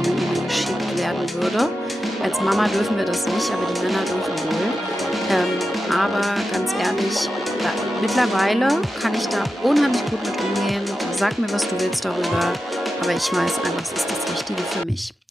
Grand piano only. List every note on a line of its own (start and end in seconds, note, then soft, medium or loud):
0.04 0.15 B3 medium
0.04 0.15 D#4 medium
0.04 0.15 F4 medium
0.04 0.15 G#4 medium
0.18 0.30 B3 medium
0.18 0.30 D#4 medium
0.18 0.30 F4 medium
0.18 0.30 G#4 medium
0.35 0.62 B3 medium
0.35 0.62 D#4 medium
0.35 0.62 F4 medium
0.35 0.62 G#4 loud
0.66 0.76 B3 medium
0.66 0.76 D#4 medium
0.66 0.76 F4 medium
0.66 0.76 G#4 loud
1.11 1.23 B3 medium
1.11 1.23 D#4 medium
1.11 1.23 F4 medium
1.11 1.23 G#4 medium
1.59 2.48 C#4 medium
1.59 2.48 D#4 medium
1.59 2.48 F#4 medium
1.59 2.48 A#4 medium
2.52 2.78 C#4 medium
2.52 2.78 D#4 medium
2.52 2.78 F#4 medium
2.52 2.78 B4 medium
2.83 3.09 C#4 medium
2.83 3.09 D#4 medium
2.83 3.09 F#4 medium
2.83 3.09 A#4 medium
3.13 3.55 C#4 medium
3.13 3.55 D#4 medium
3.13 3.55 F#4 medium
3.13 3.55 A#4 loud
3.58 4.02 C#4 medium
3.58 4.02 D#4 medium
3.58 4.02 G#4 medium
3.58 4.02 A#4 medium
4.06 4.95 C#4 medium
4.06 4.95 D#4 medium
4.06 4.95 G#4 medium
4.06 4.95 A#4 medium
4.99 5.09 C#4 medium
4.99 5.09 D#4 medium
4.99 5.09 G#4 medium
4.99 5.09 A#4 loud
5.12 5.25 C#4 medium
5.12 5.25 D#4 medium
5.12 5.25 G#4 medium
5.12 5.25 A#4 medium
5.30 5.57 C#4 medium
5.30 5.57 D#4 medium
5.30 5.57 G#4 medium
5.30 5.57 A#4 loud
5.61 5.70 C#4 medium
5.61 5.70 D#4 medium
5.61 5.70 G#4 medium
5.61 5.70 A#4 loud
6.05 6.18 C#4 medium
6.05 6.18 D#4 medium
6.05 6.18 G#4 medium
6.05 6.18 A#4 medium
6.54 7.42 B3 medium
6.54 7.42 D#4 medium
6.54 7.42 F#4 medium
6.54 7.42 A#4 medium
7.46 7.73 B3 medium
7.46 7.73 D#4 medium
7.46 7.73 F#4 medium
7.46 7.73 B4 medium
7.77 8.04 B3 medium
7.77 8.04 D#4 medium
7.77 8.04 F#4 medium
7.77 8.04 A#4 medium
8.08 8.82 B3 medium
8.08 8.82 D#4 medium
8.08 8.82 F#4 medium
8.08 8.82 A#4 loud
9.01 9.90 B3 medium
9.01 9.90 D#4 medium
9.01 9.90 F4 medium
9.01 9.90 G#4 medium
9.94 10.04 B3 medium
9.94 10.04 D#4 medium
9.94 10.04 F4 medium
9.94 10.04 G#4 loud
10.07 10.20 B3 medium
10.07 10.20 D#4 medium
10.07 10.20 F4 medium
10.07 10.20 G#4 medium
10.25 10.52 B3 medium
10.25 10.52 D#4 medium
10.25 10.52 F4 medium
10.25 10.52 G#4 loud
10.56 10.65 B3 medium
10.56 10.65 D#4 medium
10.56 10.65 F4 medium
10.56 10.65 G#4 loud
11.00 11.12 B3 medium
11.00 11.13 D#4 medium
11.00 11.13 F4 medium
11.00 11.13 G#4 medium
11.48 12.37 C#4 medium
11.48 12.37 D#4 medium
11.48 12.37 F#4 medium
11.48 12.37 A#4 medium
12.41 12.68 C#4 medium
12.41 12.68 D#4 medium
12.41 12.68 F#4 medium
12.41 12.68 B4 loud
12.72 12.99 C#4 medium
12.72 12.99 D#4 medium
12.72 12.99 F#4 medium
12.72 12.99 A#4 loud
13.03 13.44 C#4 loud
13.03 13.44 D#4 medium
13.03 13.44 F#4 medium
13.03 13.44 A#4 loud
13.48 13.92 C#4 medium
13.48 13.92 D#4 medium
13.48 13.92 G#4 medium
13.48 13.92 A#4 medium
13.96 14.83 C#4 medium
13.96 14.83 D#4 medium
13.96 14.83 G#4 medium
13.96 14.83 A#4 medium